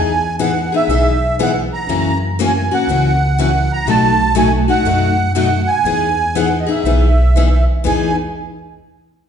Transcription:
0.00 0.67 E2 medium
0.00 0.11 E3 medium
0.00 0.11 B3 medium
0.00 0.11 D#4 medium
0.00 0.11 G#4 medium
0.00 0.36 G#5 loud
0.39 0.51 E3 medium
0.39 0.51 B3 medium
0.39 0.51 D#4 medium
0.39 0.51 G#4 medium
0.39 0.73 F#5 medium
0.72 0.89 B3 soft
0.72 0.89 D#4 medium
0.72 0.88 G#4 medium
0.72 1.37 E5 medium
0.87 1.67 B1 medium
0.87 1.11 E3 medium
0.87 1.11 B3 medium
0.87 1.12 D#4 medium
0.87 1.11 G#4 medium
1.39 1.50 E3 medium
1.39 1.51 B3 medium
1.39 1.51 D#4 medium
1.39 1.51 G#4 medium
1.39 1.56 F#5 medium
1.73 2.18 A#5 loud
1.87 2.67 F#2 medium
1.87 2.11 C#3 medium
1.87 2.11 E3 medium
1.87 2.11 A#3 medium
1.87 2.11 C#4 medium
1.87 2.11 F#4 medium
2.39 2.50 C#3 medium
2.39 2.50 E3 medium
2.39 2.50 A#3 medium
2.39 2.51 C#4 medium
2.39 2.51 F#4 medium
2.39 2.73 G#5 medium
2.71 2.89 A#3 soft
2.71 2.88 C#4 soft
2.71 2.88 F#4 medium
2.71 3.38 F#5 medium
2.87 3.67 C#2 medium
2.87 3.10 C#3 medium
2.87 3.10 E3 medium
2.87 3.11 A#3 medium
2.87 3.11 C#4 medium
2.87 3.11 F#4 medium
3.38 3.50 C#3 medium
3.38 3.50 E3 medium
3.38 3.50 A#3 medium
3.38 3.50 C#4 medium
3.38 3.50 F#4 medium
3.38 3.72 F#5 medium
3.73 3.88 A#5 loud
3.86 4.66 B1 medium
3.86 4.09 B2 medium
3.86 4.09 F#3 medium
3.86 4.10 A3 medium
3.86 4.10 D#4 medium
3.86 4.10 F#4 medium
3.90 4.35 A5 loud
4.35 4.48 B2 medium
4.35 4.48 F#3 medium
4.35 4.48 A3 medium
4.35 4.48 D#4 medium
4.35 4.48 F#4 medium
4.35 4.52 G#5 medium
4.68 4.85 A3 soft
4.68 4.85 D#4 medium
4.68 4.85 F#4 medium
4.68 5.33 F#5 medium
4.85 5.65 F#2 medium
4.85 5.08 B2 medium
4.85 5.08 F#3 medium
4.85 5.08 A3 medium
4.85 5.08 D#4 medium
4.85 5.08 F#4 medium
5.35 5.47 B2 medium
5.35 5.47 F#3 medium
5.35 5.48 A3 medium
5.35 5.48 D#4 medium
5.35 5.48 F#4 medium
5.35 5.70 F#5 medium
5.68 6.37 G#5 loud
5.84 6.64 E2 medium
5.84 6.08 E3 medium
5.84 6.08 B3 medium
5.84 6.08 D#4 medium
5.84 6.08 G#4 medium
6.35 6.47 E3 medium
6.35 6.47 B3 medium
6.35 6.48 D#4 medium
6.35 6.48 G#4 medium
6.35 6.60 F#5 medium
6.60 6.69 D#5 soft
6.66 6.85 B3 soft
6.66 6.85 D#4 medium
6.66 6.84 G#4 medium
6.66 7.65 E5 medium
6.84 7.64 B1 medium
6.84 7.07 E3 medium
6.84 7.08 B3 medium
6.84 7.08 D#4 medium
6.84 7.08 G#4 medium
7.36 7.47 E3 medium
7.36 7.48 B3 medium
7.36 7.48 D#4 medium
7.36 7.48 G#4 medium
7.84 8.15 E2 medium
7.84 8.10 E3 medium
7.84 8.11 B3 medium
7.84 8.11 D#4 medium
7.84 8.12 G#4 medium
7.84 8.16 G#5 medium

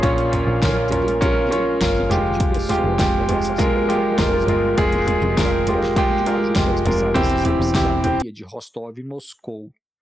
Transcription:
0.00 0.45 A#1 medium
0.00 0.88 A#2 medium
0.00 2.07 A#3 medium
0.00 0.03 C#4 loud
0.00 2.07 C#4 medium
0.00 0.27 C#4 loud
0.00 0.03 F4 medium
0.00 2.07 F4 medium
0.00 0.27 F4 medium
0.00 2.11 G4 medium
0.00 2.13 G#4 medium
0.00 0.32 A#4 medium
0.00 2.13 C5 loud
0.00 0.27 C#5 medium
0.00 kick loud
0.00 closed hi-hat medium
0.18 closed hi-hat soft
0.32 0.56 C#4 medium
0.32 0.57 F4 medium
0.32 0.57 A#4 medium
0.32 closed hi-hat medium
0.32 floor tom medium
0.47 0.61 A#1 medium
0.62 1.77 A#1 medium
0.62 0.86 C#4 medium
0.62 0.86 F4 medium
0.62 0.87 A#4 medium
0.62 kick medium
0.62 snare loud
0.62 closed hi-hat medium
0.62 tambourine medium
0.91 1.16 C#4 medium
0.91 1.16 F4 medium
0.91 1.16 A#4 medium
0.91 closed hi-hat medium
0.91 floor tom medium
1.08 closed hi-hat soft
1.21 1.45 C#4 loud
1.21 1.45 F4 medium
1.21 1.45 A#4 loud
1.21 kick loud
1.21 closed hi-hat medium
1.51 1.75 C#4 medium
1.51 1.75 F4 medium
1.51 1.75 C#5 medium
1.51 closed hi-hat medium
1.81 2.09 G1 medium
1.81 2.05 C#4 medium
1.81 2.05 F4 medium
1.81 2.05 A#4 medium
1.81 kick medium
1.81 snare medium
1.81 closed hi-hat medium
1.81 tambourine medium
2.10 2.81 F1 medium
2.10 2.58 G#3 medium
2.10 7.11 G#3 medium
2.10 2.58 F4 medium
2.10 7.11 F4 medium
2.10 2.59 G4 medium
2.10 8.22 G4 medium
2.10 closed hi-hat medium
2.10 floor tom medium
2.40 kick loud
2.40 closed hi-hat medium
2.54 closed hi-hat soft
2.69 2.94 G#3 medium
2.69 2.94 F4 medium
2.69 2.94 G4 medium
2.69 closed hi-hat medium
2.69 floor tom medium
2.84 2.98 F1 medium
2.99 4.14 F1 medium
2.99 3.23 G#3 medium
2.99 3.23 F4 medium
2.99 3.23 G4 medium
2.99 kick loud
2.99 snare medium
2.99 closed hi-hat medium
2.99 tambourine medium
3.29 3.53 G#3 medium
3.29 3.53 F4 medium
3.29 3.54 G4 medium
3.29 closed hi-hat medium
3.29 floor tom medium
3.45 closed hi-hat soft
3.58 3.83 G#3 loud
3.58 3.83 F4 medium
3.58 3.83 A#4 loud
3.58 kick loud
3.58 closed hi-hat medium
3.88 4.12 G#3 medium
3.88 4.13 F4 medium
3.88 4.13 G4 medium
3.88 closed hi-hat medium
4.18 4.46 F1 medium
4.18 4.42 G#3 medium
4.18 4.42 F4 medium
4.18 4.42 A#4 medium
4.18 kick medium
4.18 snare medium
4.18 closed hi-hat soft
4.18 tambourine medium
4.47 4.75 G1 medium
4.47 4.72 G#3 medium
4.47 4.72 F4 medium
4.47 4.72 A#4 medium
4.47 closed hi-hat medium
4.47 floor tom medium
4.77 5.19 F1 medium
4.77 5.02 G#3 medium
4.77 5.01 F4 medium
4.77 5.02 G#4 loud
4.77 kick loud
4.77 closed hi-hat medium
4.92 closed hi-hat soft
5.07 5.31 G#3 medium
5.07 5.31 F4 medium
5.07 5.31 G#4 medium
5.07 closed hi-hat medium
5.07 floor tom medium
5.22 5.36 F1 medium
5.37 6.52 F1 medium
5.37 5.61 G#3 medium
5.37 5.61 F4 medium
5.37 5.61 A#4 medium
5.37 kick medium
5.37 snare loud
5.37 closed hi-hat medium
5.37 tambourine medium
5.67 5.91 G#3 medium
5.67 5.91 F4 medium
5.67 5.91 G4 medium
5.67 closed hi-hat medium
5.67 floor tom medium
5.83 snare soft
5.96 6.20 G#3 loud
5.96 6.21 F4 medium
5.96 6.21 G4 loud
5.96 kick loud
5.96 closed hi-hat medium
6.26 6.50 G#3 medium
6.26 6.50 F4 medium
6.26 6.50 A#4 medium
6.26 closed hi-hat medium
6.55 6.84 F1 medium
6.55 6.80 G#3 medium
6.55 6.80 F4 medium
6.55 6.80 G4 medium
6.55 kick medium
6.55 snare medium
6.55 closed hi-hat medium
6.55 tambourine medium
6.85 7.13 F1 medium
6.85 7.09 G#3 medium
6.85 7.10 F4 medium
6.85 7.10 A#4 medium
6.85 closed hi-hat medium
6.85 floor tom medium
7.14 7.57 E1 medium
7.14 8.00 E3 medium
7.14 7.39 C4 loud
7.14 8.22 C4 medium
7.14 7.39 E4 medium
7.14 8.22 E4 medium
7.14 7.39 G4 loud
7.14 kick loud
7.14 closed hi-hat medium
7.30 closed hi-hat soft
7.44 7.68 C4 medium
7.44 7.69 E4 medium
7.44 7.69 G4 medium
7.44 closed hi-hat medium
7.44 floor tom medium
7.59 7.73 E1 medium
7.75 8.22 E1 medium
7.75 7.99 C4 medium
7.75 7.98 E4 medium
7.75 7.99 G4 medium
7.75 kick medium
7.75 snare loud
7.75 closed hi-hat medium
7.75 tambourine medium
8.04 8.22 C4 medium
8.04 8.22 E4 medium
8.04 8.22 G4 medium
8.04 closed hi-hat medium
8.04 floor tom medium

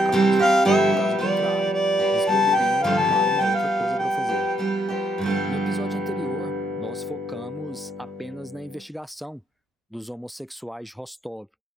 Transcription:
0.00 0.11 E3 medium
0.00 0.12 G3 medium
0.00 0.12 C4 medium
0.00 0.12 G4 medium
0.00 0.12 G5 medium
0.12 0.39 C3 medium
0.12 0.39 E3 medium
0.12 0.39 G3 medium
0.12 0.39 C4 medium
0.12 0.38 G4 medium
0.39 0.64 G3 medium
0.39 0.65 C4 medium
0.39 0.64 G4 medium
0.39 0.64 F5 loud
0.65 0.92 G2 medium
0.65 0.92 D3 medium
0.65 0.92 F3 medium
0.65 0.92 G3 medium
0.65 0.91 B3 medium
0.65 0.90 G4 medium
0.65 1.15 E5 medium
0.92 1.17 F3 soft
0.92 1.18 G3 soft
0.92 1.19 B3 soft
0.92 1.18 G4 soft
1.19 2.01 F3 medium
1.19 2.00 G3 medium
1.19 1.99 B3 soft
1.19 1.99 G4 medium
1.19 1.69 D5 medium
1.73 2.30 D5 medium
1.99 2.26 F3 soft
1.99 2.26 G3 soft
1.99 2.27 B3 soft
1.99 2.26 G4 soft
2.27 2.54 F3 soft
2.27 2.55 G3 soft
2.27 2.55 B3 soft
2.27 2.54 G4 medium
2.27 2.57 A5 medium
2.55 2.83 F3 soft
2.55 2.83 G3 soft
2.55 2.83 B3 soft
2.55 2.83 G4 soft
2.55 2.85 G5 medium
2.83 3.11 G2 medium
2.83 3.11 D3 medium
2.83 3.11 F3 medium
2.83 3.11 G3 medium
2.83 3.11 B3 medium
2.83 3.10 G4 medium
2.83 3.00 F5 medium
2.99 3.43 A5 medium
3.11 3.38 F3 soft
3.11 3.39 G3 soft
3.11 3.40 B3 soft
3.11 3.39 G4 soft
3.40 4.27 F3 soft
3.40 4.28 G3 soft
3.40 4.27 B3 soft
3.40 4.27 G4 soft
3.40 3.56 G5 medium
3.55 3.98 F5 medium
3.99 4.54 G5 medium
4.28 4.57 F3 soft
4.28 4.58 G3 soft
4.28 4.58 B3 soft
4.28 4.58 G4 soft
4.58 4.88 F3 soft
4.58 4.89 G3 soft
4.58 4.89 B3 soft
4.58 4.87 G4 soft
4.89 5.21 F3 soft
4.89 5.21 G3 soft
4.89 5.20 B3 soft
4.89 5.20 G4 soft
5.18 8.68 G2 medium
5.18 8.71 D3 medium
5.23 8.73 F3 medium
5.23 8.76 G3 medium
5.23 8.77 B3 medium
5.30 8.80 G4 medium

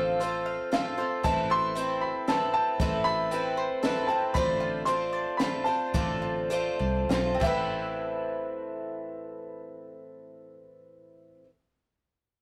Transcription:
0.00 0.57 A1 loud
0.00 0.20 A2 medium
0.00 0.20 D3 medium
0.00 0.20 A3 medium
0.00 0.21 C4 medium
0.00 0.19 F4 medium
0.00 0.21 F4 medium
0.00 0.71 A4 medium
0.00 0.23 C5 medium
0.00 0.41 F5 medium
0.00 0.45 F5 medium
0.20 0.71 A3 soft
0.20 0.72 C4 medium
0.20 0.97 F4 medium
0.20 0.72 F4 medium
0.20 0.74 C5 medium
0.20 closed hi-hat medium
0.46 1.24 F5 medium
0.72 0.98 A3 medium
0.72 0.98 C4 medium
0.72 0.97 F4 medium
0.72 1.24 A4 medium
0.72 0.96 C5 medium
0.72 1.09 F5 medium
0.72 snare medium
0.72 closed hi-hat medium
0.97 1.23 A3 soft
0.97 1.23 C4 soft
0.97 1.24 F4 medium
0.97 1.24 F4 soft
0.97 1.24 C5 soft
1.23 2.13 A1 loud
1.23 1.75 A2 medium
1.23 1.76 E3 medium
1.23 1.75 A3 medium
1.23 1.76 C4 medium
1.23 1.76 E4 medium
1.23 1.77 B4 medium
1.23 1.48 A5 medium
1.23 kick medium
1.23 closed hi-hat medium
1.50 2.27 A4 medium
1.50 2.04 C6 loud
1.75 2.27 A3 medium
1.75 2.52 C4 medium
1.75 2.28 C4 medium
1.75 2.28 E4 medium
1.75 2.29 B4 medium
1.75 closed hi-hat medium
2.01 2.28 B5 medium
2.28 2.80 A3 medium
2.28 2.81 C4 medium
2.28 2.80 E4 medium
2.28 3.04 A4 medium
2.28 2.81 B4 medium
2.28 2.52 A5 medium
2.28 snare medium
2.28 closed hi-hat medium
2.54 3.30 C4 medium
2.54 3.07 A5 medium
2.80 3.68 A1 medium
2.80 3.31 A2 medium
2.80 3.31 E3 medium
2.80 3.31 A3 medium
2.80 3.32 C4 medium
2.80 3.32 E4 medium
2.80 3.32 B4 medium
2.80 kick loud
2.80 closed hi-hat medium
3.04 3.81 A4 medium
3.04 4.11 B5 loud
3.31 3.82 A3 medium
3.31 4.07 C4 medium
3.31 3.84 C4 medium
3.31 3.84 E4 medium
3.31 3.84 B4 medium
3.31 closed hi-hat medium
3.57 4.35 C5 medium
3.83 4.09 A3 medium
3.83 4.09 C4 medium
3.83 4.09 E4 medium
3.83 4.34 A4 medium
3.83 4.08 B4 medium
3.83 snare medium
3.83 closed hi-hat medium
4.07 4.35 C4 medium
4.07 4.35 C4 soft
4.07 4.35 E4 soft
4.07 4.35 B4 soft
4.07 4.35 A5 medium
4.12 4.34 A3 soft
4.34 5.25 A1 loud
4.34 4.87 A2 medium
4.34 4.87 D3 medium
4.34 4.85 A3 medium
4.34 4.87 C4 medium
4.34 4.87 F4 medium
4.34 4.88 C5 medium
4.34 5.11 D5 medium
4.34 4.88 B5 medium
4.34 kick loud
4.34 closed hi-hat medium
4.60 5.38 F4 medium
4.85 5.39 A3 medium
4.85 5.40 C4 medium
4.85 5.66 D4 medium
4.85 5.40 F4 medium
4.85 5.41 C5 medium
4.85 5.35 C6 medium
4.85 closed hi-hat medium
5.13 5.93 D5 medium
5.37 5.67 A3 medium
5.37 5.66 C4 medium
5.37 6.21 F4 medium
5.37 5.66 F4 medium
5.37 5.66 B5 medium
5.37 snare medium
5.37 closed hi-hat medium
5.42 5.64 C5 medium
5.64 5.94 C4 soft
5.64 6.49 D4 medium
5.64 5.94 F4 soft
5.64 5.94 C5 soft
5.64 7.36 A5 medium
5.68 5.94 A3 soft
5.94 6.68 A1 loud
5.94 6.51 A2 medium
5.94 6.51 D3 medium
5.94 6.49 A3 medium
5.94 6.50 C4 medium
5.94 6.51 F4 medium
5.94 6.52 C5 medium
5.94 6.78 D5 medium
5.94 kick loud
5.94 closed hi-hat medium
6.22 7.08 F4 medium
6.50 7.09 A3 medium
6.50 7.10 C4 medium
6.50 7.41 D4 medium
6.50 7.11 F4 medium
6.50 7.11 C5 medium
6.50 closed hi-hat medium
6.79 7.07 C2 medium
6.79 7.40 D5 medium
7.09 7.38 B1 medium
7.09 7.41 A3 medium
7.09 7.42 C4 medium
7.09 7.34 F4 medium
7.09 7.42 F4 medium
7.09 7.42 C5 medium
7.09 snare medium
7.09 closed hi-hat medium
7.34 11.34 C4 medium
7.40 11.40 A1 medium
7.40 11.43 A2 medium
7.40 11.45 E3 medium
7.40 11.46 A3 medium
7.40 11.40 A4 medium
7.40 11.41 E5 medium
7.40 kick medium
7.40 crash medium
7.44 11.47 C4 medium
7.44 11.48 E4 medium
7.44 11.50 B4 medium
7.44 11.46 B4 medium

